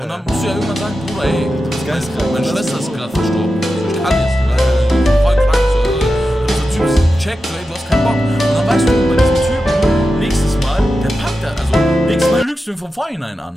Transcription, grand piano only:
0.26 C2 G2 E3
0.31 B3
1.23 E2 D3 G3 G#3 C4
2.17 A2 G3 B3
2.22 C4
3.13 G2 F3 A3 B3
3.19 E4
3.63 B4
3.76 A4
3.87 G4
3.99 F4
4.10 E5
4.58 C5
4.90 C3 G3 B3 E4
5.06 D5
5.38 C5
5.53 B4
5.85 G4
6.01 A4
6.79 D3 G#3 C4 E4
7.91 C3 G3 B3 D4 E5
8.39 D5
8.70 C3 G3 B3 E4
8.87 B4
9.18 C5
9.66 D5
9.82 D3 G3 A#3 E4
10.78 C#3 G3 A3 B3
11.73 D3 F3 C4 E4 E5
12.22 C5

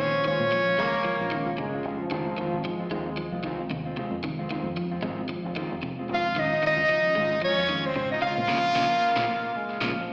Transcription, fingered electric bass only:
0.00 A#1
0.40 A#2
0.67 muted fingered electric bass stroke
0.78 C#2
1.20 A#1
1.46 A#1
1.58 G1
1.85 F1
2.11 F1
2.53 G#1
2.91 D#2
3.32 C2
3.70 D#2
4.11 F2
4.22 F1
4.63 F2
4.90 muted fingered electric bass stroke
5.02 G#1
5.46 F1
5.71 F1
6.09 F1
6.36 A#1
6.77 C#2
7.16 G#1
7.58 F2
7.96 G#1
8.37 A#2
8.49 A#1
8.75 A#1
9.17 A#1
9.82 A#1

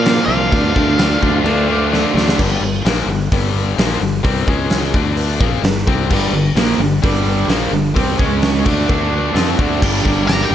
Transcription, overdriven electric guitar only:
0.05 A#2 F3 A#3
0.29 A#2 F3 A#3
0.52 D3 A3 D4
0.75 D3 A3 D4
0.99 D3 A3 D4
1.22 D3 A3 D4
1.46 D3 A3 D4
1.69 D3 A3 D4
1.93 D3 A3 D4
2.16 D3 A3 D4
6.11 G2 D3 G3
6.34 G2 D3
6.57 A#2 F3 A#3
6.81 G2 D3
7.04 G2 D3 G3
7.50 A#2 F3 A#3
7.74 G2 D3
7.97 C3 G3 C4
8.20 C#3 G#3 C#4
8.67 D3 A3 D4
8.89 D3 A3 D4
9.36 F3 C4 F4
9.59 D3 A3 D4
9.82 G2 D3 G3
10.05 G2 D3 G3
10.28 G2 D3 G3

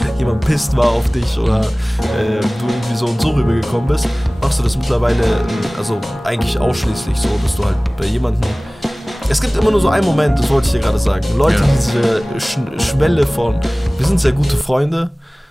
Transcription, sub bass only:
0.03 A#1
0.67 A#1
1.23 A#1
3.23 A#1
3.87 A#1
4.43 A#1
5.23 A#1
6.43 A#1
7.07 A#1
7.64 A#1
9.24 G#1
9.62 A#1
10.27 A#1
10.84 A#1
11.63 A#1
12.83 A#1
13.47 A#1
14.04 A#1

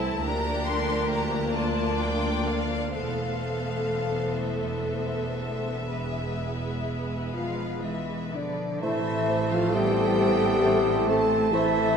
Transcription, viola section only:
Already playing: A3 E4
0.23 A#3 D4
1.54 D4
2.94 A3 B3
5.86 G#3 B3
8.82 E3 A4
11.53 E3 A4

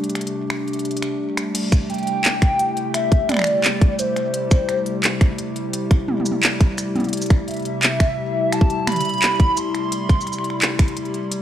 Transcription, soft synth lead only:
1.90 G5
2.94 E5
3.29 D5
3.99 C5
7.48 E5
8.52 A5
8.87 B5
9.57 C6

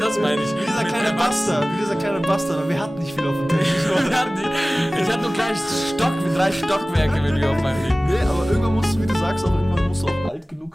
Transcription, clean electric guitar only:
0.01 C#5
0.06 C5
0.37 C#5
0.68 A4
1.00 G#4
1.31 G#4
1.62 A4
2.24 C#5
3.18 C5
3.50 C#5
4.13 A4
4.44 G#4
4.92 F#4
5.07 G#4
5.39 G#4
6.02 C#5
6.63 A4
7.43 E4
7.90 F#4
8.84 G#4
9.10 C5
9.15 A4
9.77 C#5
10.08 C5

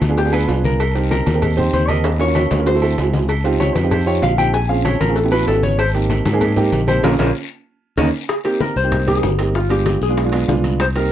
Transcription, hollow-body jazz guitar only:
0.18 G4
0.34 B4
0.65 A#4
1.11 A#4
1.74 C5
1.89 D#5
2.21 C#5
2.67 C5
3.60 C#5
3.75 B4
3.92 C5
4.07 C#5
4.23 F5
4.38 G5
4.54 G#5
4.69 F5
4.85 C#5
5.01 A#4
5.17 A4
5.32 B4
5.48 A4
5.63 C#5
5.79 C5
6.88 C5
7.03 G#4 A#4 C#5
7.19 G#4 A#4 C#5
7.98 A#4 C#5 D#5
8.29 G#4
8.45 G4
8.61 A#4
8.77 C5
9.08 G#4
9.44 G4
9.56 F4
9.71 G4
10.03 G#4
10.81 C5
10.97 A#4

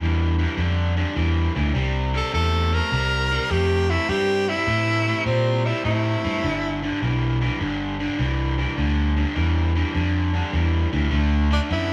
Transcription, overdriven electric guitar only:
0.00 G2 E3
0.39 G2 E3
0.57 G2 D3
0.97 G2 D3
1.16 G2 E3
1.55 G2 E3
1.74 C3 G3
2.13 C3 G3
2.32 C3 A3
2.73 C3 A3
2.91 C3 G3
3.31 C3 G3
3.50 C3 A3
3.90 C3 A3
4.09 C3 G3
4.49 C3 G3
4.67 C3 A3
5.08 C3 A3
5.26 C3 G3
5.65 C3 G3
5.84 C3 A3
6.24 C3 A3
6.43 G2 D3
6.83 G2 D3
7.02 G2 E3
7.41 G2 E3
7.60 G2 D3
7.99 G2 D3
8.18 G2 E3
8.58 G2 E3
8.77 G2 D3
9.16 G2 D3
9.35 G2 E3
9.75 G2 E3
9.94 G2 D3
10.34 G2 D3
10.52 G2 E3
10.92 G2 E3
11.11 D3 A3
11.51 D3 A3
11.70 D3 B3

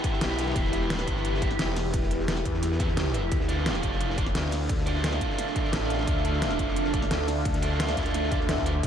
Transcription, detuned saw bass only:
0.21 B1
0.56 E1
1.07 G1
1.59 E1
2.45 E2
3.32 D2
3.83 F1
4.35 D2
5.73 A1
6.08 D2
6.59 F1
7.11 D2
7.97 D2
8.49 D2
8.83 E1

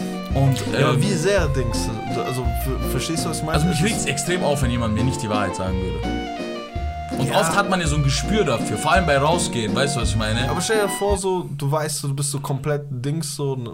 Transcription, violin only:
Already playing: D#5
0.13 D5
0.32 D#5 F5
0.38 D#5
0.46 B4
0.66 A#4
0.84 A#4
1.02 B4
1.20 B4
1.37 C5
1.71 A5
1.95 G5
2.07 F5
2.25 E5
2.42 F5
2.61 D#5
2.78 D5
2.97 D5
3.14 F5
3.32 F5
3.50 F#5
3.87 F5
4.05 F5
4.24 D#5
4.53 D5
4.61 C5
4.99 A4
5.33 C5
5.50 A4
5.67 A#4
6.03 F#5
6.26 F5
6.36 D#5
6.55 D5
6.71 F5
7.63 D#5
7.81 D5
8.17 F5
8.45 D#5
8.55 F5
8.75 F#5
8.93 F5
9.29 A#4
9.84 F5
9.99 D#5
10.34 G#5
10.57 F#5
10.70 G#5
10.87 B5
11.06 A#5
11.14 G#5

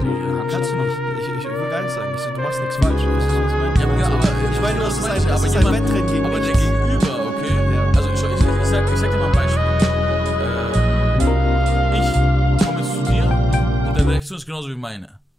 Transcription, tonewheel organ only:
2.82 C#3 G#3 B3 D#4 F#4
5.61 C#4 F#4
8.40 F#3 E4 G#4 B4
11.20 C3 G3 A#3 D4 F4

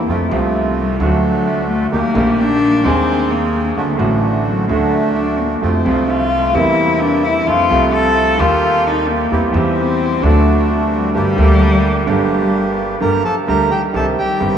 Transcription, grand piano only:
0.08 F2 C3 F3 A3 F4
0.29 C2 C3 F3 A3 F4
1.00 D2 D3 F#3 A3 F#4
1.92 D#2 D#3 G3 A#3 G4
2.14 A#1 A#2 D#3 G3 A#3
2.18 G4
2.83 D#2 D#3 G#3 C4
2.87 G#4
3.77 D2 D3 F#3 A3 F#4
3.96 A1 A2 D3 F#3 A3 F#4
4.68 D2 D3 F#3 A3 F#4
5.61 F2 C3 F3 A3 F4
5.85 C2 C3 F3 A3 F4
6.53 E2 C3 E3 G3 A#3
6.58 E4
7.47 F2 C3 F3 A3 F4
7.71 C2 C3 F3 A3 F4
8.38 D#2 D#3 G3 A#3 G4
9.32 E2 E3 G3 C4 G4
9.53 E2 E3 G3 C4
9.57 G4
10.22 D2 D3 F#3 A3 F#4
11.14 G1 G2 D3 G3 A#3 G4
11.36 D2 D3 G3 A#3
11.40 G4
12.05 G1 G2 D3 G3 A#3 G4
13.00 G1 G2 D3 G3 A#3 G4
13.47 D2 D3 G3 A#3 G4
13.93 C2 C3 D#3 G3 C4 G4
14.40 G1 G2 D#3 G3 C4 G4

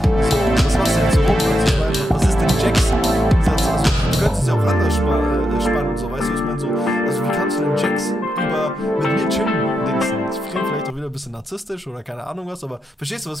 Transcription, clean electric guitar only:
4.67 A#3 F4 G4 A4
5.10 A#3 F4 G4 A4
5.65 A#3 F4 G4 A4
5.92 muted clean electric guitar stroke
6.19 A#3 F4 G4 A4
6.86 A#3 F4 G4 A4
7.29 A#3 F4 G4 A4
7.83 A#3 F4 G4 A4
7.95 A5
8.10 muted clean electric guitar stroke
8.22 C5
8.37 A#3 F4 G4 C5
9.04 C4 G4 A4
9.46 C4 G4 A4
10.01 C4 G4 C5
10.28 muted clean electric guitar stroke
10.55 C4 G4 C5

